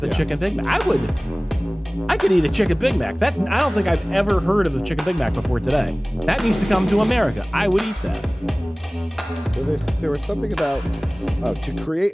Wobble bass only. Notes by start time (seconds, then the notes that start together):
Already playing: A1
0.11 A1
1.16 E1
1.51 A1
2.38 A1
2.90 E2
3.95 A1
4.30 A1
5.17 A1
5.69 E1
6.74 A1
7.09 A1
7.96 A1
8.49 E2
9.53 A1
9.88 A1
10.75 A1
11.28 A1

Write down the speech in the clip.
the Yeah. chicken Big Mac. I would, I could eat a chicken Big Mac. That's I don't think I've ever heard of a chicken Big Mac before today. That needs to come to America. I would eat that. Well, there's, there was something about oh, to create